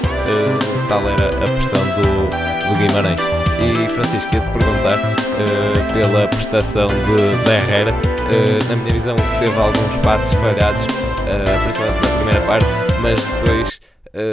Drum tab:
CC |----------------|----------------|----------------|----------------|
HH |x-x-x-x-xxxxx-x-|x-x-x-x-xxxxx-x-|x-x-x-x-xxxxx-x-|x-x-x-x-xxxxx-o-|
SD |----o-------o---|----o-------o---|----o-------o---|----o-------o---|
BD |o-------o-----o-|--------o-----o-|o-------o-------|--------o-----o-|

CC |x---------------|----------------|
HH |x-x-x-x-x-x-x-x-|x-x-x-x-x-x-x-x-|
SD |----o-------o---|----o-------o---|
BD |o-----o-o-o-----|------o-o-o---o-|